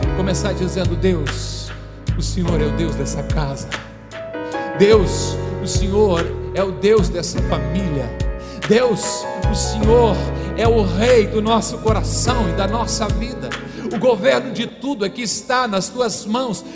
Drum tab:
HH |xxxxxx|xxxxxx|xxxxxx|xxxxxx|
CP |---x--|---x--|---x--|---x--|
BD |o-o--o|o-o---|o-o--o|o-o--o|

HH |xxxxxx|xxxxxx|
CP |---x--|---x--|
BD |o-o--o|o-o---|